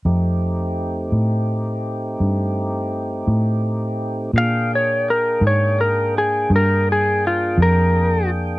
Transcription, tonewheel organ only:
X:1
M:12/8
L:1/8
Q:3/8=56
K:Fdor
V:1 name="Tonewheel organ"
[=A,CEG]12 | [B,DAg]12 |]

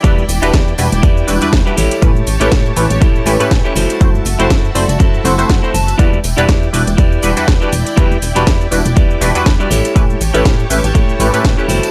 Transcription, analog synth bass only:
X:1
M:4/4
L:1/16
Q:"Swing 16ths" 1/4=121
K:Em
V:1 name="Analog synth bass" clef=bass
E,,2 E,,, E,,, E,,2 E,,, E,,, E,,2 E,,, E,, E,, z A,,, z | A,,2 A,,, A,,, A,,2 A,,, A,,, A,,2 A,,, A,, A,, z F,,, z | F,,2 F,,, F,,, F,,2 F,,, F,,, F,,2 F,,,2 F,, z F,,,2 | E,,2 E,,, E,,, E,,2 E,,, E,,, E,,2 E,,, E,, E,, z E,,, z |
E,,2 E,,, E,,, E,,2 E,,, E,,, E,,2 E,,, E,, E,, z A,,, z | A,,2 A,,, A,,, A,,2 A,,, A,,, A,,2 A,,, A,, A,, z F,,, z |]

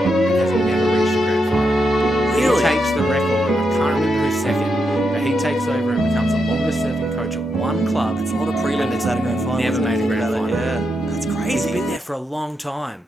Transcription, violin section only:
X:1
M:3/4
L:1/8
Q:1/4=121
K:F#m
V:1 name="Violin section"
c2 A4 | F4 d2 | c2 B2 A2 | G2 B4 |
e4- e z | A2 F4- | F2 A4 | G2 G2 B2 |]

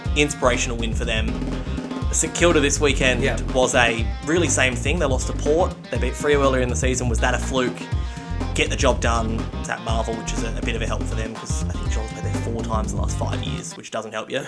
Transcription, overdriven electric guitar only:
X:1
M:4/4
L:1/16
Q:"Swing 16ths" 1/4=122
K:Fdor
V:1 name="Overdriven electric guitar" clef=bass
F, B,3 C z4 z E, z F, E, z F, | F, B,3 C z4 z E, z F, E, z F, | G, C3 D z4 z F, z G, F, z G, | B, E3 F z4 z A, z B, A, z B, |
F, B,3 C z4 z E, z F, E, z F, | F, B,3 C z4 z E, z F, E, z F, | G, C3 D z4 z F, z G, F, z G, |]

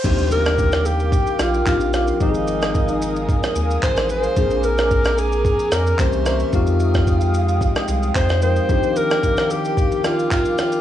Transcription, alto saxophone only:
X:1
M:4/4
L:1/8
Q:"Swing 16ths" 1/4=111
K:Eb
V:1 name="Alto saxophone"
c B2 G2 F F F | E4- E z c c- | c B2 A2 B c c | F4- F z c c- |
c B2 G2 F F F |]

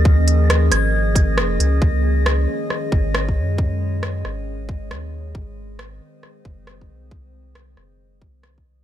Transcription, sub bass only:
X:1
M:4/4
L:1/8
Q:"Swing 16ths" 1/4=136
K:Db
V:1 name="Sub bass" clef=bass
E,,3 A,,,3 F,,, D,, | D,,3 z2 A,,,2 G,,- | G,,3 A,,,3 E,,2 | A,,,3 z2 G,,,2 C,,- |
C,,3 G,,,2 C,,3 |]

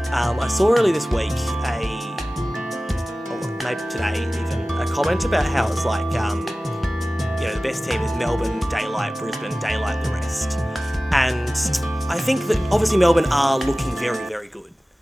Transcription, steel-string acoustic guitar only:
X:1
M:4/4
L:1/16
Q:1/4=84
K:Dm
V:1 name="Steel-string acoustic guitar"
[D,A,CF] C A,2 D, F A, C D, C A,2 D, F A, C | E, B, G,2 E, D G, B, E, B, G,2 E, D G, B, | E, B, G,2 E, D G, B, E, B, G,2 E, D G, B, | D, C A,2 D, F A, C D, C A,2 D, F A, C |
D, C A,2 D, F A, C D, C A,2 D, F A, C |]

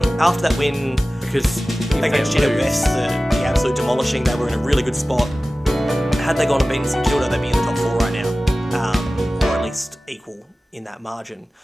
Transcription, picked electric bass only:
X:1
M:4/4
L:1/8
Q:1/4=128
K:F#phr
V:1 name="Picked electric bass" clef=bass
^A,,, A,,, A,,, A,,, A,,, B,,, A,,, A,,, | A,,, A,,, A,,, A,,, A,,, B,,, A,,, D,,- | D,, D,, D,, D,, D,, D,, D,, D,, | B,,, B,,, B,,, B,,, B,,, C,, B,,, B,,, |
^A,,, A,,, A,,, A,,, A,,, B,,, A,,, A,,, | D,, z6 z |]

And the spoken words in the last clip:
after that win because if against they lose, West, the, the absolute demolishing. They were in a really good spot. Had they gone and beaten St Kilda, they'd be in the top four right now, um, or at least equal in that margin.